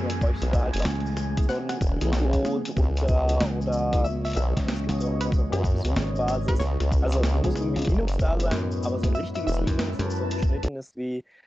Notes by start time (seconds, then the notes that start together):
Already playing: F#2 E3 A3 B3 G#4 G#5, downlifter
0.10 closed hi-hat, shaker
0.21 C#4, kick, shaker
0.42 B1, closed hi-hat, shaker
0.53 kick, shaker
0.73 F#1 G#5, closed hi-hat, shaker
0.77 closed hi-hat
0.79 closed hi-hat
0.82 snare, closed hi-hat, shaker
0.85 C#2, closed hi-hat
0.90 closed hi-hat
0.95 closed hi-hat
1.00 closed hi-hat
1.06 shaker
1.17 snare, shaker
1.37 A3 B3 E4 G#4, kick, closed hi-hat, shaker
1.49 F#5, snare, shaker
1.69 F#5, snare, closed hi-hat, shaker
1.81 E1, kick, shaker
2.01 B1 A3 B3 E4 G#4, closed hi-hat, shaker
2.13 snare, shaker
2.33 kick, closed hi-hat, shaker
2.45 A3 B3 E4 G#4, snare, shaker
2.65 closed hi-hat, shaker
2.77 C#2 C#3 B3 D#5, kick, shaker
2.96 closed hi-hat, shaker
3.08 C#2, kick, shaker
3.29 closed hi-hat, shaker
3.41 C#2 C#5, snare, shaker
3.61 shaker
3.73 shaker
3.93 B3 D#4 E4 G#4, kick, closed hi-hat, shaker
4.04 E5, shaker
4.13 D#5
4.25 E5, closed hi-hat, shaker
4.26 closed hi-hat
4.28 closed hi-hat
4.30 closed hi-hat
4.32 closed hi-hat
4.33 closed hi-hat
4.35 B1 E5, closed hi-hat, shaker
4.57 C#2, kick, snare, closed hi-hat, shaker
4.68 snare, shaker
4.89 C#2, snare, closed hi-hat, shaker
5.01 shaker
5.21 B4, closed hi-hat, shaker
5.32 C#4, kick, shaker
5.52 F#2 G#4, closed hi-hat, shaker
5.64 kick, shaker
5.85 C#2, closed hi-hat, shaker
5.96 G#1, snare, shaker
6.16 shaker
6.28 snare, shaker
6.48 B3 D#4 E4 G#4 B4, kick, closed hi-hat, shaker
6.60 C#2 C#5, snare, shaker
6.80 C#2, snare, closed hi-hat, shaker
6.92 kick, shaker
7.12 closed hi-hat, shaker
7.23 snare, shaker
7.44 C#2 B3 D#4 E4 G#4, kick, closed hi-hat, shaker
7.56 snare, shaker
7.76 C#2, closed hi-hat, shaker
7.79 closed hi-hat
7.82 closed hi-hat
7.85 F#1 A2 G#3 B3 E4, kick, closed hi-hat, shaker
8.08 closed hi-hat, shaker
8.18 F#1 B4, kick, shaker
8.40 closed hi-hat, shaker
8.51 F#2, snare, shaker
8.71 shaker
8.83 shaker
9.03 A3 B3 E4 G#4, kick, closed hi-hat, shaker
9.15 E5, shaker
9.35 E5, closed hi-hat, shaker
9.47 E1 E5, shaker
9.63 A5
9.67 F#2, kick, snare, closed hi-hat, shaker
9.79 snare, shaker
9.99 F#2, snare, closed hi-hat, shaker
10.10 shaker
10.31 closed hi-hat, shaker
10.42 kick, shaker
10.63 B1, closed hi-hat, shaker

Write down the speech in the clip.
Man bräuchte da halt noch so ein Migo drunter oder ähm, es gibt auch irgendwas auf OpenSUSE-Basis. Also es muss irgendwie Linux da sein, aber so ein richtiges Linux, nicht so ein beschnittenes, wie